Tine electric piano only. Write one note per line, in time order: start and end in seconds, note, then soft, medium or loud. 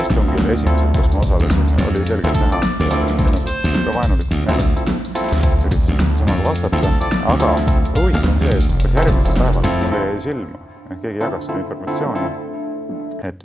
0.28 0.34 C4 medium
0.28 0.34 E4 medium
0.28 0.34 F4 medium
0.28 0.34 A4 medium
0.66 0.83 C4 medium
0.66 0.83 E4 medium
0.66 0.83 F4 medium
0.66 0.83 A4 loud
0.94 1.04 C4 medium
0.94 1.05 E4 medium
0.94 1.05 F4 medium
0.94 1.05 A4 loud
2.24 2.30 C4 medium
2.24 2.30 E4 medium
2.24 2.30 F4 medium
2.24 2.30 A4 loud
2.52 2.58 C4 medium
2.52 2.58 E4 medium
2.52 2.58 F4 medium
2.52 2.58 A4 medium
2.91 3.07 C4 medium
2.91 3.07 E4 medium
2.91 3.07 F4 medium
2.91 3.07 A4 medium
3.19 3.29 C4 medium
3.19 3.29 E4 medium
3.19 3.29 F4 medium
3.19 3.29 A4 loud
4.48 4.55 C4 medium
4.48 4.55 E4 medium
4.48 4.55 F4 medium
4.48 4.55 A4 loud
4.76 4.83 C4 medium
4.76 4.83 E4 medium
4.76 4.83 F4 medium
4.76 4.83 A4 medium
5.15 5.31 C4 medium
5.15 5.31 E4 medium
5.15 5.31 F4 medium
5.15 5.31 A4 loud
5.43 5.53 C4 medium
5.43 5.53 E4 medium
5.43 5.53 F4 medium
5.43 5.53 A4 loud
6.73 6.79 C4 medium
6.73 6.79 E4 medium
6.73 6.79 F4 medium
6.73 6.79 A4 loud
7.01 7.07 C4 medium
7.01 7.07 E4 medium
7.01 7.07 F4 medium
7.01 7.07 A4 medium
7.40 7.56 C4 medium
7.40 7.56 E4 medium
7.40 7.56 F4 medium
7.40 7.56 A4 loud
7.68 7.78 C4 loud
7.68 7.78 E4 medium
7.68 7.78 F4 medium
7.68 7.78 A4 loud
8.97 9.03 C4 medium
8.97 9.03 E4 medium
8.97 9.03 F4 medium
8.97 9.03 A4 loud
9.08 9.21 C4 medium
9.08 9.21 E4 medium
9.08 9.21 F4 medium
9.08 9.21 D5 medium
9.25 9.31 C4 medium
9.25 9.31 E4 medium
9.25 9.31 F4 medium
9.25 9.31 A4 medium
9.63 9.89 C4 medium
9.63 9.89 E4 medium
9.63 9.89 F4 medium
9.63 9.89 A4 loud
9.92 10.02 D3 medium
9.92 10.02 C4 medium
9.92 10.02 E4 medium
9.92 10.02 F4 medium
9.92 10.02 A4 medium
11.21 11.27 D3 medium
11.21 11.27 C4 medium
11.21 11.27 E4 medium
11.21 11.27 F4 medium
11.21 11.27 A4 medium
11.49 11.55 D3 medium
11.49 11.55 C4 medium
11.49 11.55 E4 medium
11.49 11.55 F4 medium
11.49 11.55 A4 medium
11.87 12.04 D3 medium
11.87 12.04 C4 medium
11.87 12.04 E4 medium
11.87 12.04 F4 medium
11.87 12.04 A4 medium
12.15 12.26 D3 medium
12.15 12.26 C4 medium
12.15 12.26 E4 medium
12.15 12.26 F4 medium
12.15 12.26 A4 medium